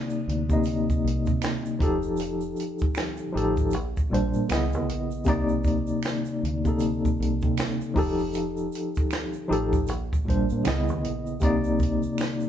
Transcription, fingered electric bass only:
0.28 0.85 D2 medium
1.05 1.26 C2 medium
1.28 1.63 C3 medium
1.81 2.54 F1 medium
2.82 muted fingered electric bass stroke soft
3.36 3.74 A1 medium
3.74 4.09 A#1 loud
4.13 4.34 A#1 medium
4.36 4.49 A#2 medium
4.51 4.75 C#2 medium
4.75 4.90 D#2 medium
4.90 5.24 A#1 medium
5.27 5.85 C2 medium
5.90 muted fingered electric bass stroke soft
6.43 7.01 D2 medium
7.20 7.41 C2 medium
7.43 7.78 C3 loud
7.97 8.69 F1 medium
8.98 muted fingered electric bass stroke soft
9.51 9.89 A1 medium
9.89 10.24 A#1 loud
10.29 10.50 A#1 medium
10.52 10.65 A#2 medium
10.67 10.90 C#2 loud
10.90 11.04 D#2 medium
11.04 11.39 A#1 medium
11.42 12.00 C2 medium
12.05 muted fingered electric bass stroke soft

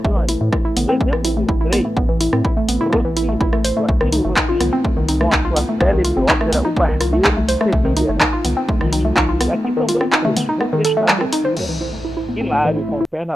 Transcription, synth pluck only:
0.05 0.13 A3 loud
0.17 0.25 E3 loud
0.29 0.37 E4 medium
0.41 0.49 A3 medium
0.53 0.61 E4 medium
0.65 0.76 E4 loud
0.77 0.85 B3 medium
0.89 0.97 C4 loud
1.01 1.06 A3 medium
1.13 1.21 E3 loud
1.25 1.33 E4 medium
1.37 1.48 A3 medium
1.49 1.57 E4 loud
1.61 1.72 E4 loud
1.73 1.81 B3 medium
1.85 1.93 A3 medium
1.97 2.08 B3 medium
2.09 2.17 E3 loud
2.21 2.32 E4 medium
2.33 2.41 C4 medium
2.45 2.53 E4 loud
2.57 2.68 A3 loud
2.69 2.77 B3 medium
2.81 2.89 E4 loud
2.93 3.04 B3 medium
3.05 3.13 E3 loud
3.17 3.28 E4 medium
3.29 3.40 A3 medium
3.41 3.49 E4 loud
3.53 3.64 A3 loud
3.65 3.69 C5 loud
3.77 3.85 A3 medium
3.88 3.97 A3 loud
4.01 4.09 D#3 loud
4.12 4.21 D#4 medium
4.25 4.33 A3 medium
4.36 4.45 D#4 medium
4.49 4.60 F4 loud
4.60 4.69 B3 medium
4.73 4.81 C4 loud
4.85 4.90 A3 medium
4.97 5.05 D#3 medium
5.09 5.17 D#4 medium
5.21 5.32 A3 medium
5.33 5.41 D#4 medium
5.45 5.56 F4 loud
5.57 5.65 B3 medium
5.69 5.77 A3 medium
5.81 5.92 B3 medium
5.93 6.01 D#3 loud
6.04 6.16 F4 medium
6.17 6.25 C4 medium
6.29 6.37 D#4 loud
6.41 6.52 A3 loud
6.53 6.61 B3 medium
6.65 6.73 D#4 loud
6.77 6.88 B3 medium
6.89 6.97 D#3 loud
7.01 7.12 F4 medium
7.13 7.24 A3 medium
7.24 7.33 D#4 loud
7.37 7.48 A3 loud
7.48 7.53 C5 loud
7.61 7.69 A3 loud
7.73 7.81 A3 loud
7.85 7.93 D#3 loud
7.97 8.05 D#4 medium
8.09 8.17 A3 medium
8.21 8.29 D#4 medium
8.33 8.44 F4 loud
8.45 8.53 B3 medium
8.57 8.65 C4 loud
8.69 8.74 A3 medium
8.81 8.89 D#3 loud
8.93 9.01 D#4 medium
9.05 9.16 A3 medium
9.17 9.25 D#4 loud
9.29 9.40 F4 loud
9.41 9.49 B3 medium
9.53 9.61 A3 medium
9.65 9.76 B3 medium
9.77 9.85 D#3 loud
9.89 10.00 F4 medium
10.01 10.09 C4 medium
10.13 10.21 D#4 loud
10.25 10.36 A3 loud
10.37 10.45 B3 medium
10.49 10.57 D#4 loud
10.61 10.72 B3 medium
10.73 10.81 D#3 loud
10.85 10.96 A4 loud
10.97 11.05 A3 loud
11.09 11.14 G3 medium
11.21 11.29 C4 medium
11.33 11.44 D#4 loud
11.45 11.53 C5 loud
11.57 11.65 A3 loud
11.69 11.77 E3 medium
11.81 11.89 E4 medium
11.93 12.01 A3 medium
12.05 12.13 E4 medium
12.17 12.28 E4 loud
12.29 12.37 B3 medium
12.41 12.49 C4 medium
12.53 12.58 A3 medium
12.65 12.73 E3 medium
12.77 12.85 E4 medium
12.89 13.00 A3 medium
13.01 13.05 E4 medium

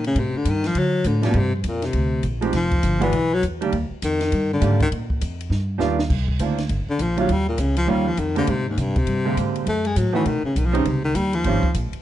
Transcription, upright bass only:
0.00 0.14 A#2 medium
0.15 0.33 A2 medium
0.33 muted upright bass stroke soft
0.45 0.74 G2 medium
0.75 1.04 D3 medium
1.04 1.33 A2 medium
1.34 1.63 G2 medium
1.64 1.93 F2 medium
1.94 2.22 D2 medium
2.23 2.52 A#1 medium
2.53 2.82 F1 medium
2.83 3.12 G1 medium
3.13 3.41 B1 medium
3.42 3.71 E2 medium
3.73 3.90 D#2 medium
3.90 muted upright bass stroke soft
4.02 4.31 F2 medium
4.32 4.61 G2 medium
4.62 4.90 G#2 medium
4.91 5.20 A#2 medium
5.21 5.49 F2 medium
5.50 5.79 G2 medium
5.79 6.08 D#2 medium
6.10 6.39 C2 medium
6.39 6.68 D2 medium
6.69 6.86 G1 medium
6.87 muted upright bass stroke soft
6.99 7.28 A#1 medium
7.29 7.58 D#2 medium
7.58 7.87 C#2 medium
7.88 8.17 D#2 medium
8.18 8.46 F2 medium
8.47 8.76 G#2 medium
8.77 9.06 C3 medium
9.07 9.35 G2 medium
9.37 9.65 G#2 medium
9.66 9.95 F#2 medium
9.96 10.25 A2 medium
10.26 10.42 B2 medium
10.43 muted upright bass stroke soft
10.56 10.84 B1 medium
10.85 11.14 C#2 medium
11.15 11.43 D#2 medium
11.44 11.61 G#1 medium
11.74 11.91 A#1 medium
11.93 muted upright bass stroke soft

